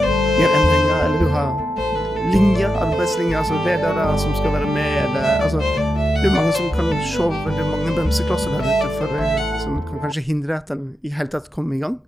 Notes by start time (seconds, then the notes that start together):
Already playing: D3 G3 D4 G4 A4 B4
0.03 A1 A3 C5
0.25 E4 A4 C5
0.44 E2 E4 A4 C5
0.63 E2 E3
0.82 E4 A4 C5
1.00 E2 E4 A4 C5
1.20 E2 A3
1.38 E4 A4 C5
1.57 E2 E4 A4 C5
1.77 A1 A3 C5
1.95 E4 A4 B4 C5
2.14 E4 A4 C5
2.33 A1 E3 C5
2.52 E4 A4 C5 D5
2.71 E4 A4 C5 E5
2.90 E2 A3 C5
3.10 E4 A4 B4 C5
3.28 A1 E4 A4 C5
3.47 G1 G3 G4
3.67 G4 A4 D5
3.86 F#4 G4 A4 D5
4.03 G1 D3 G4
4.24 G4 A4 D5
4.43 G4 A4 D5
4.54 A4
4.61 D2 G3 G4
4.81 G4 A4 D5
5.00 G1 G4 A4 D5
5.18 D2 D3 E5
5.38 D4 E4 F#4 D5
5.56 D4 E4 F#4 C5
5.75 D2 A3 D5
5.94 D4 E4 F#4 E5
6.12 D4 E4 F#4 F#5
6.32 A1 D3 D5
6.51 D4 E4 F#4
6.55 C5
6.70 D2 D4 E4 F#4 B4
6.89 G1 G3 A4
7.08 D4 G4 B4
7.27 D4 G4 B4
7.46 G1 D3 B4
7.65 D4 G4 B4
7.84 D4 G4 B4 C5
7.98 C5
8.04 D2 G3 B4
8.22 D4 G4 B4
8.41 G#1 D4 G4 B4
8.61 A1 A3 E5
8.79 E4 A4 C5 D5
8.99 E4 A4 C5
9.18 A1 E3 E5
9.36 E4 A4 C5 F#5
9.56 E4 A4 C5
9.75 E2 A3
9.95 E4 A4 C5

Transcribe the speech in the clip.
gjøre endringer. Eller du har linjer, arbeidslinje, altså ledere som skal være med, eller altså det er mange som kan se veldig mange bremseklosser der ute for, som kan kanskje hindre at den i hele tatt kommer i gang.